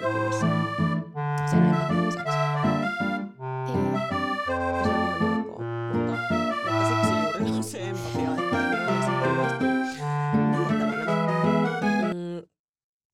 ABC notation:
X:1
M:3/4
L:1/16
Q:"Swing" 1/4=163
K:Dm
V:1 name="Accordion"
c4 d6 z2 | z6 e2 d3 f | e3 d e2 f4 z2 | z6 e2 d4 |
(3c2 c2 c2 d6 z2 | z6 f2 e2 d2 | e8 z4 | z6 d2 g2 f2 |
e2 d2 c2 g2 g4 | z6 d2 e2 f2 | e2 _e2 =e2 ^f2 ^g2 e2 |]
V:2 name="Steel-string acoustic guitar"
z4 [E,A,DE]2 z2 [E,A,DE]2 z2 | z4 [F,A,DF]2 z2 [F,A,DF]2 z2 | z4 [G,B,DF]2 z2 [G,B,DF]2 z2 | z4 [G,CDG]2 z2 [G,CDG]2 z2 |
z4 [A,CFA]2 z2 [A,CFA]2 z2 | z4 [B,DFB]2 z2 [B,DFB]2 z2 | z4 [A,DEA]2 z2 [A,^CEA]2 z2 | z4 [CDFB]2 z2 [CDFB]2 z2 |
z4 [CEGc]2 z2 [CEGc]2 z2 | z4 [A,DFA]2 z2 [A,DFA]2 z2 | z4 [^G,=B,E^G]2 z2 [G,B,EG]2 z2 |]
V:3 name="Hollow-body jazz guitar" clef=bass
z12 | z12 | z12 | z12 |
z12 | z12 | z12 | z6 F,2 B,2 A,2 |
G,2 F,2 E,2 B,2 C4 | z6 F,2 A,2 A,2 | ^G,2 ^F,2 G,2 B,2 =B,2 G,2 |]
V:4 name="Bass clarinet" clef=bass
A,,12 | D,12 | D,8- D,2 z2 | C,12 |
F,,12 | B,,12 | A,,8 A,,4 | B,,8- B,,2 z2 |
C,12 | D,12 | E,12 |]